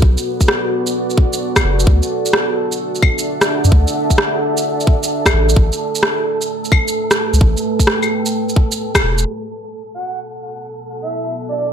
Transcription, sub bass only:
0.02 0.17 B1 loud
1.64 1.86 F#1 medium
1.87 2.01 D2 loud
3.64 3.71 F#2 medium
3.72 3.86 D2 loud
5.33 5.55 A1 medium
5.56 5.71 A1 loud
7.33 7.40 C#2 medium
7.41 7.55 A1 loud
9.03 9.25 E1 medium

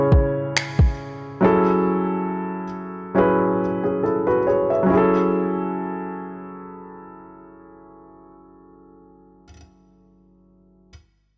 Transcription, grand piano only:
0.00 0.90 C#3 medium
0.00 0.90 C#4 medium
0.00 0.91 E4 medium
0.00 0.91 G#4 medium
0.00 0.92 C#5 medium
1.41 2.64 F#3 medium
1.41 2.64 C#4 medium
1.41 2.65 E4 medium
1.41 2.65 G#4 medium
1.41 2.66 A4 medium
3.15 4.38 F#3 medium
3.15 3.59 C#4 medium
3.15 3.60 E4 medium
3.15 3.60 G#4 medium
3.15 3.61 B4 medium
3.84 4.03 C#4 soft
3.84 4.02 G#4 medium
4.03 4.26 E4 soft
4.03 4.26 A4 medium
4.27 4.46 F#4 medium
4.27 4.46 B4 medium
4.47 4.69 G#4 medium
4.47 4.69 C#5 medium
4.70 5.12 B4 soft
4.70 5.12 E5 medium
4.83 9.42 F#3 medium
4.83 9.46 C#4 medium
4.90 9.50 E4 medium
4.90 9.53 G#4 medium
4.97 9.57 A4 medium

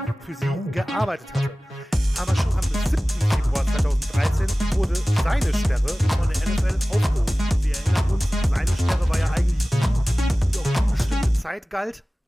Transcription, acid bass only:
0.07 0.10 A#2 medium
0.42 0.55 C#3 loud
0.53 0.66 G#3 medium
0.65 0.71 A#2 loud
0.76 0.80 A#2 medium
0.88 0.98 C#4 loud
1.00 1.03 A#2 medium
1.35 1.46 C#3 loud
1.93 1.97 F2 medium
2.28 2.41 G#2 loud
2.39 2.52 D#3 medium
2.51 2.57 F2 loud
2.62 2.66 F2 medium
2.74 2.84 G#3 loud
2.86 2.90 F2 medium
3.21 3.34 G#2 loud
3.32 3.45 D#3 medium
3.44 3.50 F2 loud
3.55 3.59 F2 medium
3.67 3.77 G#3 medium
3.79 3.83 F2 medium
4.14 4.27 G#2 loud
4.25 4.38 D#3 medium
4.37 4.43 F2 loud
4.48 4.52 F2 medium
4.60 4.70 G#3 loud
4.72 4.76 F2 medium
5.07 5.20 G#2 loud
5.18 5.31 D#3 medium
5.30 5.36 F2 loud
5.41 5.45 F2 medium
5.53 5.63 G#3 loud
5.65 5.69 F2 medium
6.00 6.13 G#2 loud
6.11 6.24 D#3 medium
6.23 6.29 F2 loud
6.34 6.38 F2 medium
6.46 6.56 G#3 loud
6.58 6.62 F2 medium
6.93 7.06 G#2 loud
7.04 7.17 D#3 medium
7.16 7.22 F2 loud
7.28 7.31 F2 medium
7.39 7.49 G#3 loud
7.51 7.55 F2 medium
7.86 7.99 G#2 loud
7.97 8.11 D#3 medium
8.09 8.15 F2 loud
8.21 8.24 F2 medium
8.32 8.42 G#3 loud
8.44 8.48 F2 medium
8.67 8.73 F2 loud
8.79 8.92 F2 loud
8.90 8.94 D#3 loud
9.02 9.08 D#2 medium
9.14 9.27 F#2 loud
9.25 9.32 F3 medium
9.37 9.41 A#2 medium
9.72 9.85 C#3 loud
9.83 9.96 G#3 medium
9.95 10.01 A#2 loud
10.07 10.10 A#2 medium
10.18 10.28 C#4 loud
10.30 10.34 A#2 medium
10.65 10.78 C#3 loud
10.76 10.90 G#3 medium
10.88 10.94 A#2 loud
11.00 11.03 A#2 medium
11.11 11.21 C#4 loud
11.23 11.27 A#2 medium

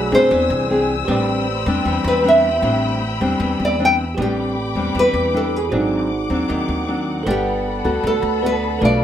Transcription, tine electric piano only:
0.00 0.29 A3 soft
0.00 0.28 F#4 soft
0.00 0.30 C#5 soft
0.00 0.31 D5 medium
0.30 1.06 G#4 soft
0.30 1.07 C5 soft
0.30 1.08 D5 soft
1.05 4.12 G4 medium
1.05 4.13 B4 medium
1.09 4.14 C5 medium
1.09 4.15 D5 medium
4.14 5.67 G4 soft
4.14 5.69 B4 soft
4.19 5.70 C4 soft
4.19 5.71 D5 medium
5.69 7.22 F#4 soft
5.69 7.23 C5 soft
5.73 7.25 D#4 medium
5.73 7.24 D5 soft
7.23 8.39 A4 medium
7.23 8.40 B4 soft
7.27 8.41 D5 soft
7.27 8.42 F#5 medium
8.41 8.78 A4 soft
8.41 8.80 B4 soft
8.41 8.82 D5 soft
8.41 8.82 F#5 soft
8.79 9.03 A4 medium
8.79 9.03 B4 soft
8.83 9.03 D5 soft
8.83 9.03 F5 medium

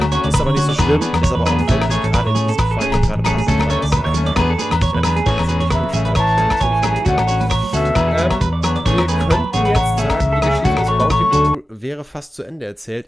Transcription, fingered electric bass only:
0.00 0.16 D2 loud
0.24 0.41 D2 medium
0.47 0.72 D3 medium
0.79 0.96 E2 medium
1.13 1.31 E2 medium
1.36 1.61 E2 medium
1.69 1.96 A1 loud
2.04 2.21 A1 medium
2.26 2.51 A2 medium
2.59 2.76 A1 medium
2.93 3.10 A1 medium
3.15 3.40 A1 medium
3.48 3.75 D2 medium
3.83 4.00 D2 medium
4.05 4.30 D#2 medium
4.36 4.54 E2 medium
4.72 4.89 E2 medium
4.95 5.20 E2 medium
5.27 5.36 A1 medium
5.39 5.81 E2 medium
5.94 6.45 A1 medium
6.61 6.96 A1 medium
7.06 7.16 D2 loud
7.18 7.60 A1 medium
7.73 7.90 D2 medium
7.96 8.30 E2 medium
8.41 8.75 E2 medium
8.86 8.95 A1 medium
8.98 9.40 E2 medium
9.54 10.05 A1 medium
10.21 10.55 C#2 medium
10.65 10.75 D2 medium
10.78 11.20 A1 medium
11.33 11.50 D2 medium

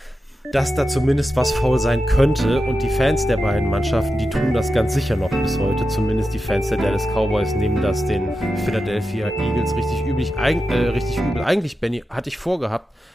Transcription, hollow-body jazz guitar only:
2.38 2.52 F3 medium
2.38 2.52 B3 medium
2.38 2.53 D4 medium
4.34 4.48 D3 medium
4.34 4.48 A3 medium
4.34 4.48 C4 medium
4.34 4.48 F#4 medium
5.31 5.93 D3 medium
5.31 5.93 A3 medium
5.31 5.93 C4 medium
5.31 5.93 F#4 medium
6.78 6.92 G3 medium
6.78 6.92 C4 medium
6.78 6.93 E4 medium
7.76 7.90 D3 medium
7.76 7.90 A3 medium
7.76 7.90 C4 medium
7.76 7.90 F#4 medium
8.41 8.71 F3 soft
8.41 8.71 B3 soft
8.41 8.71 D4 medium
9.38 9.68 F3 soft
9.38 9.69 B3 soft
9.38 9.69 D4 medium
10.69 10.83 F3 medium
10.69 10.83 B3 medium
10.69 10.83 D4 medium
11.17 11.31 F3 medium
11.17 11.31 B3 medium
11.17 11.31 D4 medium

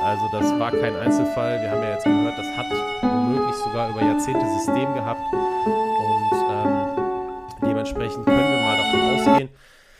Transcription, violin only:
0.00 0.43 A5 medium
0.41 1.06 D5 medium
1.06 2.06 E5 medium
2.04 3.04 F#5 medium
3.03 4.03 G#5 medium
4.02 4.67 A5 medium
4.68 7.58 A5 medium
8.29 9.22 F#5 loud
9.25 9.38 A5 loud

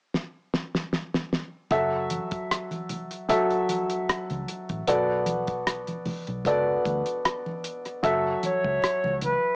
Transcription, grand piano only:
1.71 2.70 F#3 medium
1.71 2.70 F#4 medium
1.71 2.70 A4 medium
1.71 2.71 E5 medium
3.29 4.28 F#3 medium
3.29 4.28 F#4 medium
3.29 4.29 A4 medium
3.29 4.29 E5 medium
4.88 5.87 B3 medium
4.88 5.87 F#4 medium
4.88 5.87 A4 medium
4.88 5.87 D5 medium
6.46 7.45 B3 medium
6.46 7.45 F#4 medium
6.46 7.45 A4 medium
6.46 7.45 D5 medium
8.03 9.02 F#3 medium
8.03 9.02 F#4 medium
8.03 9.02 A4 medium
8.03 9.03 E5 medium

